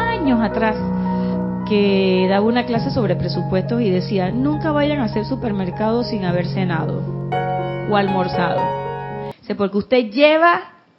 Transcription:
0, 0, Header, 1, 2, 480
1, 0, Start_track
1, 0, Key_signature, 6, "major"
1, 0, Tempo, 1067616
1, 722, Tempo, 1134216
1, 1202, Time_signature, 3, 2, 24, 8
1, 1202, Tempo, 1171875
1, 2642, Tempo, 1058201
1, 3122, Tempo, 1010101
1, 4073, End_track
2, 0, Start_track
2, 0, Title_t, "Grand piano"
2, 0, Program_c, 0, 0
2, 0, Control_c, 0, 64, 127
2, 0, Note_on_c, 0, 35, 63
2, 0, Note_on_c, 0, 63, 47
2, 0, Note_on_c, 0, 71, 45
2, 0, Note_on_c, 0, 82, 54
2, 69, Note_off_c, 0, 63, 0
2, 70, Note_off_c, 0, 71, 0
2, 110, Note_on_c, 0, 75, 50
2, 184, Note_off_c, 0, 82, 0
2, 231, Note_on_c, 0, 71, 55
2, 304, Note_off_c, 0, 75, 0
2, 351, Note_on_c, 0, 42, 46
2, 425, Note_off_c, 0, 71, 0
2, 474, Note_on_c, 0, 82, 48
2, 475, Note_on_c, 0, 59, 45
2, 547, Note_off_c, 0, 42, 0
2, 595, Note_on_c, 0, 63, 41
2, 596, Note_on_c, 0, 75, 45
2, 671, Note_off_c, 0, 59, 0
2, 671, Note_off_c, 0, 82, 0
2, 721, Note_on_c, 0, 83, 46
2, 791, Note_off_c, 0, 63, 0
2, 791, Note_off_c, 0, 75, 0
2, 839, Note_on_c, 0, 71, 39
2, 910, Note_off_c, 0, 83, 0
2, 959, Note_on_c, 0, 82, 45
2, 1030, Note_off_c, 0, 71, 0
2, 1080, Note_on_c, 0, 59, 39
2, 1081, Note_on_c, 0, 75, 41
2, 1152, Note_off_c, 0, 82, 0
2, 1182, Note_off_c, 0, 35, 0
2, 1202, Note_off_c, 0, 59, 0
2, 1203, Note_off_c, 0, 75, 0
2, 1205, Note_on_c, 0, 30, 47
2, 1205, Note_on_c, 0, 80, 44
2, 1208, Control_c, 0, 64, 0
2, 1304, Control_c, 0, 64, 127
2, 1326, Note_on_c, 0, 70, 37
2, 1327, Note_on_c, 0, 63, 37
2, 1397, Note_off_c, 0, 80, 0
2, 1449, Note_on_c, 0, 80, 44
2, 1519, Note_off_c, 0, 70, 0
2, 1520, Note_off_c, 0, 63, 0
2, 1576, Note_on_c, 0, 75, 36
2, 1643, Note_off_c, 0, 80, 0
2, 1693, Note_on_c, 0, 70, 42
2, 1767, Note_off_c, 0, 75, 0
2, 1817, Note_on_c, 0, 37, 37
2, 1886, Note_off_c, 0, 70, 0
2, 1934, Note_on_c, 0, 56, 38
2, 1935, Note_on_c, 0, 80, 44
2, 2008, Note_off_c, 0, 37, 0
2, 2059, Note_on_c, 0, 63, 34
2, 2059, Note_on_c, 0, 75, 38
2, 2124, Note_off_c, 0, 56, 0
2, 2125, Note_off_c, 0, 80, 0
2, 2180, Note_on_c, 0, 82, 39
2, 2245, Note_off_c, 0, 63, 0
2, 2245, Note_off_c, 0, 75, 0
2, 2299, Note_on_c, 0, 70, 37
2, 2366, Note_off_c, 0, 82, 0
2, 2424, Note_on_c, 0, 80, 42
2, 2487, Note_off_c, 0, 70, 0
2, 2538, Note_on_c, 0, 56, 34
2, 2540, Note_on_c, 0, 75, 38
2, 2604, Note_off_c, 0, 80, 0
2, 2627, Note_off_c, 0, 30, 0
2, 2647, Note_off_c, 0, 56, 0
2, 2648, Note_off_c, 0, 75, 0
2, 2650, Control_c, 0, 64, 0
2, 2652, Note_on_c, 0, 30, 49
2, 2725, Control_c, 0, 64, 127
2, 2775, Note_on_c, 0, 61, 39
2, 2895, Note_on_c, 0, 70, 43
2, 2962, Note_off_c, 0, 61, 0
2, 3011, Note_on_c, 0, 65, 37
2, 3080, Note_off_c, 0, 70, 0
2, 3124, Note_on_c, 0, 78, 88
2, 3128, Note_on_c, 0, 70, 64
2, 3130, Note_on_c, 0, 73, 61
2, 3199, Note_off_c, 0, 65, 0
2, 3251, Note_on_c, 0, 65, 42
2, 3369, Note_on_c, 0, 56, 39
2, 3442, Note_off_c, 0, 65, 0
2, 3472, Note_off_c, 0, 70, 0
2, 3473, Note_off_c, 0, 73, 0
2, 3485, Note_on_c, 0, 80, 80
2, 3489, Note_off_c, 0, 78, 0
2, 3492, Note_on_c, 0, 61, 39
2, 3561, Note_off_c, 0, 56, 0
2, 3606, Note_on_c, 0, 78, 76
2, 3607, Note_off_c, 0, 80, 0
2, 3611, Note_on_c, 0, 70, 62
2, 3611, Note_on_c, 0, 73, 60
2, 3682, Note_off_c, 0, 61, 0
2, 3721, Note_off_c, 0, 70, 0
2, 3721, Note_off_c, 0, 73, 0
2, 3724, Note_on_c, 0, 82, 84
2, 3727, Note_off_c, 0, 78, 0
2, 3731, Note_on_c, 0, 68, 37
2, 3848, Note_off_c, 0, 68, 0
2, 3853, Note_on_c, 0, 70, 42
2, 3970, Note_on_c, 0, 56, 40
2, 4038, Note_off_c, 0, 70, 0
2, 4068, Note_off_c, 0, 30, 0
2, 4073, Note_off_c, 0, 56, 0
2, 4073, Note_off_c, 0, 82, 0
2, 4073, End_track
0, 0, End_of_file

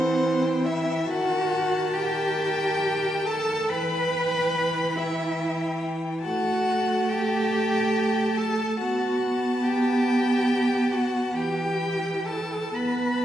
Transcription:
0, 0, Header, 1, 5, 480
1, 0, Start_track
1, 0, Key_signature, 1, "minor"
1, 0, Tempo, 868307
1, 593, Time_signature, 6, 3, 24, 8
1, 2037, Tempo, 851064
1, 6357, Tempo, 910470
1, 6837, Tempo, 978793
1, 7322, End_track
2, 0, Start_track
2, 0, Title_t, "Violin"
2, 0, Program_c, 0, 40
2, 0, Note_on_c, 0, 72, 87
2, 361, Note_on_c, 0, 76, 81
2, 369, Note_off_c, 0, 72, 0
2, 608, Note_on_c, 0, 78, 87
2, 616, Note_off_c, 0, 76, 0
2, 1075, Note_off_c, 0, 78, 0
2, 1079, Note_on_c, 0, 79, 91
2, 1805, Note_on_c, 0, 81, 88
2, 1813, Note_off_c, 0, 79, 0
2, 2038, Note_off_c, 0, 81, 0
2, 2049, Note_on_c, 0, 83, 92
2, 2765, Note_on_c, 0, 76, 76
2, 2774, Note_off_c, 0, 83, 0
2, 3240, Note_off_c, 0, 76, 0
2, 3483, Note_on_c, 0, 78, 84
2, 3954, Note_on_c, 0, 79, 87
2, 3963, Note_off_c, 0, 78, 0
2, 4677, Note_on_c, 0, 81, 81
2, 4685, Note_off_c, 0, 79, 0
2, 4918, Note_off_c, 0, 81, 0
2, 4920, Note_on_c, 0, 78, 80
2, 5394, Note_on_c, 0, 79, 84
2, 5402, Note_off_c, 0, 78, 0
2, 6121, Note_on_c, 0, 78, 72
2, 6129, Note_off_c, 0, 79, 0
2, 6363, Note_on_c, 0, 79, 76
2, 6371, Note_off_c, 0, 78, 0
2, 6838, Note_off_c, 0, 79, 0
2, 6841, Note_on_c, 0, 81, 71
2, 7080, Note_on_c, 0, 83, 69
2, 7088, Note_off_c, 0, 81, 0
2, 7322, Note_off_c, 0, 83, 0
2, 7322, End_track
3, 0, Start_track
3, 0, Title_t, "Violin"
3, 0, Program_c, 1, 40
3, 0, Note_on_c, 1, 78, 72
3, 235, Note_on_c, 1, 79, 66
3, 243, Note_off_c, 1, 78, 0
3, 590, Note_off_c, 1, 79, 0
3, 593, Note_on_c, 1, 81, 83
3, 2015, Note_off_c, 1, 81, 0
3, 2035, Note_on_c, 1, 79, 70
3, 2737, Note_off_c, 1, 79, 0
3, 2751, Note_on_c, 1, 79, 75
3, 3458, Note_off_c, 1, 79, 0
3, 3470, Note_on_c, 1, 81, 77
3, 4892, Note_off_c, 1, 81, 0
3, 4915, Note_on_c, 1, 81, 78
3, 6357, Note_on_c, 1, 79, 67
3, 6365, Note_off_c, 1, 81, 0
3, 7070, Note_off_c, 1, 79, 0
3, 7073, Note_on_c, 1, 81, 54
3, 7322, Note_off_c, 1, 81, 0
3, 7322, End_track
4, 0, Start_track
4, 0, Title_t, "Cello"
4, 0, Program_c, 2, 42
4, 0, Note_on_c, 2, 60, 90
4, 358, Note_on_c, 2, 64, 88
4, 367, Note_off_c, 2, 60, 0
4, 591, Note_off_c, 2, 64, 0
4, 595, Note_on_c, 2, 66, 100
4, 1072, Note_on_c, 2, 67, 92
4, 1080, Note_off_c, 2, 66, 0
4, 1802, Note_off_c, 2, 67, 0
4, 1806, Note_on_c, 2, 69, 97
4, 2043, Note_on_c, 2, 71, 103
4, 2052, Note_off_c, 2, 69, 0
4, 2758, Note_on_c, 2, 64, 88
4, 2766, Note_off_c, 2, 71, 0
4, 3236, Note_off_c, 2, 64, 0
4, 3471, Note_on_c, 2, 66, 89
4, 3955, Note_on_c, 2, 67, 91
4, 3964, Note_off_c, 2, 66, 0
4, 4681, Note_on_c, 2, 69, 84
4, 4689, Note_off_c, 2, 67, 0
4, 4920, Note_off_c, 2, 69, 0
4, 4925, Note_on_c, 2, 66, 89
4, 5385, Note_off_c, 2, 66, 0
4, 5393, Note_on_c, 2, 67, 85
4, 6117, Note_on_c, 2, 66, 79
4, 6125, Note_off_c, 2, 67, 0
4, 6354, Note_off_c, 2, 66, 0
4, 6357, Note_on_c, 2, 67, 81
4, 6838, Note_on_c, 2, 69, 75
4, 6845, Note_off_c, 2, 67, 0
4, 7076, Note_on_c, 2, 71, 80
4, 7083, Note_off_c, 2, 69, 0
4, 7322, Note_off_c, 2, 71, 0
4, 7322, End_track
5, 0, Start_track
5, 0, Title_t, "Viola"
5, 0, Program_c, 3, 41
5, 0, Note_on_c, 3, 52, 83
5, 592, Note_on_c, 3, 51, 77
5, 600, Note_off_c, 3, 52, 0
5, 2037, Note_off_c, 3, 51, 0
5, 2045, Note_on_c, 3, 52, 76
5, 3478, Note_on_c, 3, 57, 77
5, 3487, Note_off_c, 3, 52, 0
5, 4923, Note_on_c, 3, 59, 75
5, 4932, Note_off_c, 3, 57, 0
5, 6360, Note_off_c, 3, 59, 0
5, 6366, Note_on_c, 3, 52, 66
5, 7062, Note_off_c, 3, 52, 0
5, 7079, Note_on_c, 3, 59, 58
5, 7322, Note_off_c, 3, 59, 0
5, 7322, End_track
0, 0, End_of_file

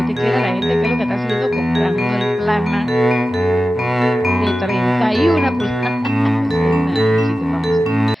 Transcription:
0, 0, Header, 1, 3, 480
1, 0, Start_track
1, 0, Tempo, 452830
1, 3054, Time_signature, 7, 2, 24, 8
1, 8632, End_track
2, 0, Start_track
2, 0, Title_t, "Vibraphone"
2, 0, Program_c, 0, 11
2, 177, Note_on_c, 0, 68, 77
2, 364, Note_off_c, 0, 68, 0
2, 417, Note_on_c, 0, 59, 70
2, 604, Note_off_c, 0, 59, 0
2, 660, Note_on_c, 0, 68, 83
2, 846, Note_off_c, 0, 68, 0
2, 899, Note_on_c, 0, 59, 76
2, 1273, Note_off_c, 0, 59, 0
2, 1373, Note_on_c, 0, 68, 78
2, 1562, Note_off_c, 0, 68, 0
2, 1617, Note_on_c, 0, 59, 81
2, 1804, Note_off_c, 0, 59, 0
2, 1858, Note_on_c, 0, 68, 76
2, 2045, Note_off_c, 0, 68, 0
2, 2101, Note_on_c, 0, 59, 73
2, 2287, Note_off_c, 0, 59, 0
2, 2342, Note_on_c, 0, 68, 75
2, 2715, Note_off_c, 0, 68, 0
2, 2823, Note_on_c, 0, 59, 73
2, 3007, Note_off_c, 0, 59, 0
2, 3054, Note_on_c, 0, 69, 84
2, 3242, Note_off_c, 0, 69, 0
2, 3298, Note_on_c, 0, 59, 71
2, 3484, Note_off_c, 0, 59, 0
2, 3539, Note_on_c, 0, 69, 81
2, 3913, Note_off_c, 0, 69, 0
2, 4019, Note_on_c, 0, 59, 77
2, 4205, Note_off_c, 0, 59, 0
2, 4259, Note_on_c, 0, 69, 74
2, 4445, Note_off_c, 0, 69, 0
2, 4503, Note_on_c, 0, 59, 79
2, 4687, Note_off_c, 0, 59, 0
2, 4736, Note_on_c, 0, 66, 79
2, 4923, Note_off_c, 0, 66, 0
2, 4973, Note_on_c, 0, 59, 80
2, 5349, Note_off_c, 0, 59, 0
2, 5461, Note_on_c, 0, 69, 81
2, 5646, Note_off_c, 0, 69, 0
2, 5699, Note_on_c, 0, 59, 80
2, 5884, Note_off_c, 0, 59, 0
2, 5938, Note_on_c, 0, 66, 75
2, 6124, Note_off_c, 0, 66, 0
2, 6177, Note_on_c, 0, 59, 71
2, 6363, Note_off_c, 0, 59, 0
2, 6413, Note_on_c, 0, 61, 87
2, 6789, Note_off_c, 0, 61, 0
2, 6896, Note_on_c, 0, 69, 82
2, 7082, Note_off_c, 0, 69, 0
2, 7130, Note_on_c, 0, 61, 74
2, 7319, Note_off_c, 0, 61, 0
2, 7375, Note_on_c, 0, 69, 89
2, 7561, Note_off_c, 0, 69, 0
2, 7613, Note_on_c, 0, 61, 73
2, 7989, Note_off_c, 0, 61, 0
2, 8096, Note_on_c, 0, 69, 85
2, 8282, Note_off_c, 0, 69, 0
2, 8335, Note_on_c, 0, 61, 80
2, 8521, Note_off_c, 0, 61, 0
2, 8565, Note_on_c, 0, 69, 78
2, 8632, Note_off_c, 0, 69, 0
2, 8632, End_track
3, 0, Start_track
3, 0, Title_t, "Cello"
3, 0, Program_c, 1, 42
3, 0, Note_on_c, 1, 40, 102
3, 134, Note_off_c, 1, 40, 0
3, 177, Note_on_c, 1, 47, 96
3, 614, Note_off_c, 1, 47, 0
3, 660, Note_on_c, 1, 40, 92
3, 1096, Note_off_c, 1, 40, 0
3, 1144, Note_on_c, 1, 47, 86
3, 1577, Note_off_c, 1, 47, 0
3, 1621, Note_on_c, 1, 40, 101
3, 2056, Note_off_c, 1, 40, 0
3, 2095, Note_on_c, 1, 47, 87
3, 2533, Note_off_c, 1, 47, 0
3, 2574, Note_on_c, 1, 40, 96
3, 3012, Note_off_c, 1, 40, 0
3, 3052, Note_on_c, 1, 47, 99
3, 3490, Note_off_c, 1, 47, 0
3, 3530, Note_on_c, 1, 42, 101
3, 3969, Note_off_c, 1, 42, 0
3, 4012, Note_on_c, 1, 47, 100
3, 4450, Note_off_c, 1, 47, 0
3, 4497, Note_on_c, 1, 42, 87
3, 4933, Note_off_c, 1, 42, 0
3, 4978, Note_on_c, 1, 47, 100
3, 5414, Note_off_c, 1, 47, 0
3, 5457, Note_on_c, 1, 42, 93
3, 5893, Note_off_c, 1, 42, 0
3, 5936, Note_on_c, 1, 47, 88
3, 6372, Note_off_c, 1, 47, 0
3, 6410, Note_on_c, 1, 45, 101
3, 6849, Note_off_c, 1, 45, 0
3, 6896, Note_on_c, 1, 40, 108
3, 7332, Note_off_c, 1, 40, 0
3, 7373, Note_on_c, 1, 45, 98
3, 7810, Note_off_c, 1, 45, 0
3, 7862, Note_on_c, 1, 40, 93
3, 8295, Note_off_c, 1, 40, 0
3, 8334, Note_on_c, 1, 45, 106
3, 8632, Note_off_c, 1, 45, 0
3, 8632, End_track
0, 0, End_of_file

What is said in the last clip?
usted quiera, la gente que es lo que está haciendo comprando el plasma de 31 pulgadas. hay una, un chiste famoso aquí.